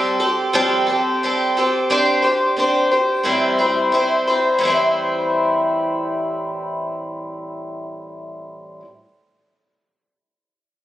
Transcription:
0.00 0.20 G3 medium
0.00 0.21 C4 medium
0.00 0.21 G4 medium
0.00 0.19 A4 medium
0.20 0.54 C4 soft
0.20 0.54 G4 soft
0.20 0.54 A4 medium
0.53 0.88 F3 medium
0.53 0.88 G3 medium
0.53 0.88 C4 medium
0.53 0.87 G4 loud
0.53 0.85 A4 medium
0.87 1.23 C4 soft
0.87 1.22 G4 soft
0.87 1.22 A4 medium
1.23 1.57 G3 medium
1.23 1.57 C4 medium
1.23 1.57 G4 medium
1.23 1.56 A4 medium
1.57 1.89 C4 soft
1.57 1.90 G4 soft
1.57 1.91 A4 medium
1.90 2.24 C4 medium
1.90 2.24 D4 medium
1.90 2.23 G4 medium
1.90 2.21 C5 medium
2.22 2.57 D4 soft
2.22 2.58 G4 medium
2.22 2.57 C5 medium
2.57 2.91 C4 medium
2.57 2.92 D4 medium
2.57 2.91 G4 medium
2.57 2.90 C5 medium
2.91 3.25 D4 soft
2.91 3.25 G4 soft
2.91 3.25 C5 soft
3.23 3.59 A2 medium
3.23 3.59 E3 medium
3.23 3.59 G3 medium
3.23 3.59 C4 medium
3.23 3.58 E4 medium
3.23 3.57 C5 medium
3.59 3.91 G3 soft
3.59 3.92 C4 soft
3.59 3.93 E4 soft
3.59 3.93 C5 medium
3.92 4.27 G3 medium
3.92 4.28 C4 medium
3.92 4.27 E4 medium
3.92 4.26 C5 medium
4.27 4.62 G3 soft
4.27 4.63 C4 medium
4.27 4.62 E4 soft
4.27 4.61 C5 medium
4.59 8.80 A2 medium
4.59 8.82 E3 medium
4.63 8.84 G3 medium
4.63 8.85 C4 medium
4.63 8.86 E4 medium
4.70 8.87 C5 medium

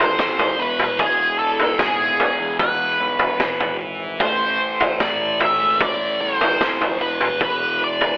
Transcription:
0.00 0.15 E2 medium
0.00 0.56 A2 medium
0.00 0.61 E3 medium
0.00 0.57 A3 medium
0.00 0.62 C5 medium
0.19 kick loud
0.19 snare medium
0.38 0.57 G#1 loud
0.38 floor tom medium
0.38 high conga medium
0.57 1.75 E1 loud
0.57 3.37 E2 medium
0.57 3.38 B2 medium
0.57 3.42 E3 medium
0.57 1.00 B4 medium
0.79 mid tom medium
0.79 high conga medium
0.99 1.37 G#4 medium
0.99 kick loud
0.99 floor tom medium
1.39 1.79 A4 medium
1.59 floor tom medium
1.79 2.16 G#1 medium
1.79 2.59 G#4 medium
1.79 kick loud
1.79 snare medium
1.79 mid tom medium
2.20 floor tom medium
2.20 high conga medium
2.20 low conga medium
2.40 2.96 E2 medium
2.59 3.76 B4 medium
2.59 kick loud
2.59 floor tom medium
3.00 3.56 B1 medium
3.00 high conga medium
3.19 floor tom medium
3.39 3.77 E2 medium
3.39 3.78 B2 medium
3.39 4.21 E3 medium
3.39 kick loud
3.39 snare medium
3.39 mid tom medium
3.60 4.20 G#1 loud
3.60 floor tom medium
3.81 low conga medium
4.00 high conga medium
4.20 4.57 A1 medium
4.20 6.98 A2 medium
4.20 7.02 E3 medium
4.20 7.00 A3 medium
4.20 5.03 C5 medium
4.20 kick loud
4.20 floor tom medium
4.80 floor tom medium
5.00 5.57 A2 medium
5.00 5.41 D5 medium
5.00 kick loud
5.00 snare medium
5.00 mid tom medium
5.40 5.82 E5 medium
5.40 floor tom medium
5.40 mid tom medium
5.40 high conga medium
5.40 low conga medium
5.61 5.98 G#1 medium
5.81 6.23 D5 medium
5.81 kick loud
5.81 floor tom medium
6.20 6.57 E2 loud
6.20 7.01 C5 medium
6.20 high conga medium
6.41 floor tom medium
6.61 kick loud
6.61 snare medium
6.80 6.99 F1 loud
6.80 floor tom medium
6.80 high conga medium
6.99 8.17 E1 loud
6.99 8.17 E2 medium
6.99 8.17 B2 medium
6.99 8.17 E3 medium
6.99 7.39 B4 medium
6.99 low conga medium
7.21 mid tom medium
7.21 high conga medium
7.41 7.83 B4 medium
7.41 kick medium
7.41 floor tom medium
7.81 8.17 D5 medium
7.81 low conga medium
8.01 floor tom medium

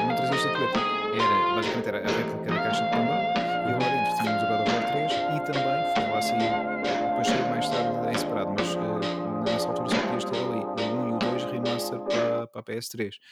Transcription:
0.00 0.70 A#1 medium
0.00 3.32 F3 medium
0.00 3.31 A3 medium
0.00 3.31 C4 medium
0.00 0.20 D#4 soft
0.00 3.31 D#4 medium
0.00 0.20 G4 soft
0.00 0.20 A4 soft
0.00 0.20 C5 medium
0.10 0.30 F5 medium
0.29 0.62 D#4 medium
0.29 0.63 G4 soft
0.29 0.62 A4 soft
0.29 0.62 C5 medium
0.29 closed hi-hat medium
0.33 0.53 D#5 medium
0.55 0.75 C5 medium
0.72 2.01 C2 medium
0.72 1.06 A3 soft
0.72 1.06 D#4 medium
0.72 1.06 C5 soft
0.72 1.06 G5 soft
0.72 kick loud
0.72 closed hi-hat medium
0.76 1.17 G#4 medium
1.17 1.50 D#4 soft
1.17 1.61 F4 medium
1.17 1.50 G4 soft
1.17 1.50 A4 soft
1.17 1.50 C5 medium
1.17 closed hi-hat medium
1.61 1.94 D#4 soft
1.61 1.94 G4 soft
1.61 1.94 A4 soft
1.61 1.94 C5 soft
1.61 snare soft
1.61 closed hi-hat medium
2.04 3.31 A1 medium
2.04 2.38 D#4 medium
2.04 2.37 G4 medium
2.04 2.38 A4 medium
2.04 2.38 C5 medium
2.04 snare medium
2.47 2.80 D#4 soft
2.47 2.81 G4 soft
2.47 2.81 A4 soft
2.47 2.81 C5 medium
2.47 high tom medium
2.51 3.77 F5 medium
2.70 mid tom medium
2.91 3.24 D#4 soft
2.91 3.24 G4 soft
2.91 3.24 A4 soft
2.91 3.24 D#5 medium
2.91 mid tom medium
3.34 4.63 A#1 medium
3.34 8.56 G#3 medium
3.34 8.55 C4 medium
3.34 3.67 D4 medium
3.34 8.56 D4 medium
3.34 3.67 F4 medium
3.34 8.56 F4 medium
3.34 3.67 G#4 medium
3.34 3.67 C5 medium
3.34 kick medium
3.34 closed hi-hat medium
3.78 4.11 D4 soft
3.78 4.11 F4 soft
3.78 4.11 G#4 soft
3.78 4.11 C5 medium
3.78 4.22 G#5 medium
3.78 closed hi-hat medium
4.22 4.55 D4 soft
4.22 4.55 F4 soft
4.22 4.56 G#4 soft
4.22 4.55 C5 soft
4.22 closed hi-hat soft
4.27 5.52 F5 medium
4.64 5.93 C2 medium
4.64 4.98 D4 soft
4.64 4.98 F4 soft
4.64 4.98 G#4 soft
4.64 4.98 A#4 medium
4.64 snare loud
4.64 closed hi-hat medium
5.10 5.42 D4 soft
5.10 5.42 F4 soft
5.10 5.42 G#4 soft
5.10 5.43 C5 medium
5.10 closed hi-hat medium
5.53 5.86 D4 soft
5.53 5.86 F4 soft
5.53 5.86 G#4 soft
5.53 5.86 C5 medium
5.53 closed hi-hat medium
5.57 8.13 F5 medium
5.95 7.24 D2 medium
5.95 6.30 D4 medium
5.95 6.30 F4 soft
5.95 6.30 G#4 soft
5.95 6.30 C5 medium
5.95 kick loud
5.95 closed hi-hat medium
6.39 6.73 D4 soft
6.39 6.73 F4 soft
6.39 6.73 G#4 soft
6.39 6.73 C5 medium
6.39 closed hi-hat medium
6.82 7.16 D4 medium
6.82 7.16 F4 soft
6.82 7.16 G#4 soft
6.82 7.16 C5 medium
6.82 snare soft
6.82 closed hi-hat medium
7.24 8.54 D#2 medium
7.24 7.59 D4 medium
7.24 7.59 F4 soft
7.24 7.59 G#4 medium
7.24 7.59 C5 medium
7.24 closed hi-hat medium
7.28 snare medium
7.71 8.04 D4 medium
7.71 8.04 F4 medium
7.71 8.05 G#4 medium
7.71 8.05 C5 medium
7.71 closed hi-hat medium
8.14 8.48 D4 medium
8.14 8.47 F4 medium
8.14 8.48 G#4 medium
8.14 8.48 C5 medium
8.14 kick medium
8.14 closed hi-hat medium
8.57 9.86 F2 medium
8.57 12.43 C4 medium
8.57 8.91 D4 medium
8.57 12.43 D4 medium
8.57 8.91 F4 medium
8.57 12.43 F4 medium
8.57 12.43 G#4 medium
8.57 8.91 G#4 medium
8.57 8.91 C5 medium
8.57 kick loud
8.57 closed hi-hat medium
8.99 9.34 D4 medium
8.99 9.34 F4 medium
8.99 9.34 G#4 medium
8.99 9.34 C5 medium
8.99 closed hi-hat medium
9.45 9.78 D4 medium
9.45 9.79 F4 medium
9.45 9.79 G#4 medium
9.45 9.79 D5 medium
9.45 closed hi-hat medium
9.88 11.17 G2 medium
9.88 10.23 D4 medium
9.88 10.23 F4 medium
9.88 10.23 G#4 medium
9.88 10.23 C5 medium
9.88 snare loud
9.88 closed hi-hat medium
10.31 10.65 D4 medium
10.31 10.66 F4 medium
10.31 10.66 G#4 medium
10.31 10.66 A#4 medium
10.31 closed hi-hat medium
10.76 11.10 D4 medium
10.76 11.10 F4 medium
10.76 11.10 G#4 medium
10.76 11.11 A#4 medium
10.76 closed hi-hat medium
11.20 12.43 G#2 medium
11.20 11.54 D4 medium
11.20 11.54 F4 medium
11.20 11.54 G#4 medium
11.20 11.54 C5 medium
11.20 kick medium
11.20 closed hi-hat medium
11.63 11.97 D4 medium
11.63 11.97 F4 medium
11.63 11.97 G#4 medium
11.63 11.97 D5 medium
11.63 closed hi-hat medium
12.06 12.41 D4 medium
12.06 12.41 F4 medium
12.06 12.40 G#4 medium
12.06 12.41 D5 medium
12.10 snare soft
12.10 closed hi-hat medium

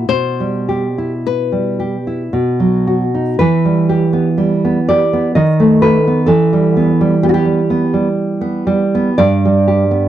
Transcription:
0.09 2.29 B2 soft
0.09 1.20 C5 medium
0.40 0.85 G3 soft
0.69 1.13 G4 soft
0.98 1.85 E4 soft
1.27 2.85 B4 medium
1.52 1.95 G3 soft
1.80 2.22 G4 soft
2.07 2.33 E4 soft
2.33 3.37 B2 medium
2.60 3.04 F#3 soft
2.87 3.30 F#4 soft
3.15 3.40 D#4 soft
3.39 5.32 E3 medium
3.39 4.83 B4 medium
3.65 4.04 G3 soft
3.89 4.29 G4 medium
4.13 4.53 B3 medium
4.38 4.77 G3 medium
4.65 5.03 B3 medium
4.89 5.27 G4 medium
4.89 5.34 D5 medium
5.13 5.36 B3 soft
5.35 6.26 D#3 medium
5.35 5.80 D#5 medium
5.60 5.96 A3 medium
5.82 6.19 A4 medium
5.82 6.26 B4 medium
6.07 6.29 B3 medium
6.26 9.15 E3 medium
6.26 7.18 A4 medium
6.53 6.90 G3 medium
6.77 7.14 B3 medium
7.01 7.37 G3 medium
7.23 7.61 B3 medium
7.23 7.29 G4 medium
7.29 7.33 F#4 medium
7.34 9.14 G4 medium
7.45 7.83 G3 medium
7.70 8.07 B3 medium
7.94 8.66 G3 medium
8.41 8.83 B3 medium
8.67 9.09 G3 medium
8.95 9.20 B3 medium
9.18 10.08 G2 medium
9.18 10.08 D5 loud
9.45 9.83 G3 medium
9.68 10.06 G4 medium
9.91 10.08 B3 medium

